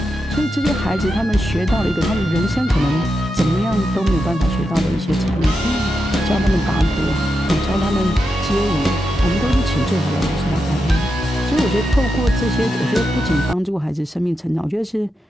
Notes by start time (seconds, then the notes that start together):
Already playing: C#1 C#2 G#2 G#5
0.30 C#2 G#2, open hi-hat
0.34 F5
0.64 C#1 C#2 G#2, snare, open hi-hat
0.98 C#1 C#2 G#2 G#5, open hi-hat
1.32 C#1 C#2 G#2, kick, open hi-hat
1.67 C#1 C#2 G#2 F5, kick, open hi-hat
2.00 C#1 C#2 G#2 F5, snare, open hi-hat
2.34 A#1 C#2 G#2, open hi-hat
2.69 B1 B2 F#3 B3 D#5, kick, open hi-hat
3.02 B1 B2 F#3, open hi-hat
3.37 B1 B2 F#3, snare, open hi-hat
3.71 B1 B2 F#3, open hi-hat
4.03 B1 B2 F#3 C#5, open hi-hat
4.07 kick
4.40 B1 B2 F#3, kick, snare, open hi-hat
4.75 F#1 B2 F#3, snare, open hi-hat
5.09 B1 B2 F#3, snare
5.14 B3 C4
5.20 D4 E4
5.24 F4 G4, floor tom
5.29 A4 B4
5.37 C5 D5
5.41 C#1 C#2 G#2 C#3 C#4 F4 G#4 C#5 E5, kick, crash
5.46 G#3 F4 F5
5.77 C#1, open hi-hat
6.10 C#1, snare, open hi-hat
6.17 G#5
6.47 B1, kick, open hi-hat
6.67 G#5
6.81 C#1 F5, kick, open hi-hat
7.12 C#2 C#3 G#3 F4, open hi-hat
7.18 C#2 G#2
7.46 C#1 C#2 G#2 C#3 D#5, snare, open hi-hat
7.51 G#3 F4
7.80 C#1, open hi-hat
8.16 F#1 F#2 C#3 F#3 A#3 C#4 F#4 A#4 C#5, kick, open hi-hat
8.49 F#1, open hi-hat
8.84 F#1, snare, open hi-hat
9.18 D#1 C#5, kick, open hi-hat
9.53 F#1, kick, open hi-hat
9.86 F#2 C#3 F#3 A#3 C#4 F#4, open hi-hat
10.20 F#1 F#2 C#3 F#3 A#3 C#4 F#4, snare, open hi-hat
10.54 C#2, open hi-hat
10.87 B1 B2 F#3 B3 D#4 F#4 B4 G#5, kick, open hi-hat
10.91 D#4 D#5
11.23 B1, open hi-hat
11.57 B1 A#5, snare, open hi-hat
11.92 G#1, kick, open hi-hat
12.08 A#5
12.27 B1 G#5, kick, open hi-hat
12.61 B2 F#3 B3 D#4 F#4 B4, open hi-hat
12.95 B1 B2 F#3 B3 D#4 F#4 B4 F#5, snare, open hi-hat
13.29 B1, open hi-hat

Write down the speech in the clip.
所以这些孩子他们学到了一个他们人生可能怎么样都没有办法学到的一些才艺，嗯教他们打鼓啊，好教他们街舞，我们都是请最好的老师来带他们。所以我觉得透过这些，我觉得不仅帮助孩子生命成长，我觉得是